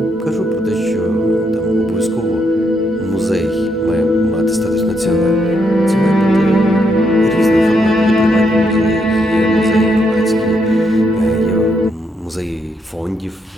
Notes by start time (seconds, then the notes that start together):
Already playing: A3 E4 A4 B4
5.03 F3
5.54 G3
6.97 A3
8.87 A3